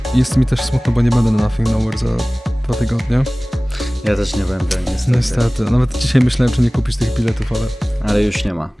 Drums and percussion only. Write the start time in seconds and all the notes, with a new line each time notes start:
0.05 open hi-hat, shekere
0.20 shekere
0.31 kick, shekere
0.58 open hi-hat, shekere
0.72 shekere
0.85 finger snap, kick, shekere
1.12 open hi-hat, shekere
1.26 shekere
1.39 kick, shekere
1.66 open hi-hat, shekere
1.80 shekere
1.92 finger snap, kick, shekere
2.06 shekere
2.19 open hi-hat, shekere
2.34 shekere
2.45 kick, shekere
2.73 open hi-hat, shekere
2.87 shekere
2.99 finger snap, kick, shekere
3.26 open hi-hat, shekere
3.41 shekere
3.52 kick, shekere
3.80 open hi-hat, shekere
3.95 shekere
4.06 finger snap, kick, shekere
4.21 shekere
4.33 open hi-hat, shekere
4.46 shekere
4.60 kick, shekere
4.87 open hi-hat, shekere
5.01 shekere
5.14 finger snap, kick, shekere
5.40 open hi-hat, shekere
5.55 shekere
5.67 kick, shekere
5.94 open hi-hat, shekere
6.08 shekere
6.21 finger snap, kick, shekere
6.35 shekere
6.48 open hi-hat, shekere
6.62 shekere
6.74 kick, shekere
7.01 open hi-hat, shekere
7.16 shekere
7.28 finger snap, kick, shekere
7.42 finger snap
7.55 open hi-hat, shekere
7.69 shekere
7.81 kick, shekere
8.08 open hi-hat, shekere
8.22 shekere
8.35 finger snap, kick, shekere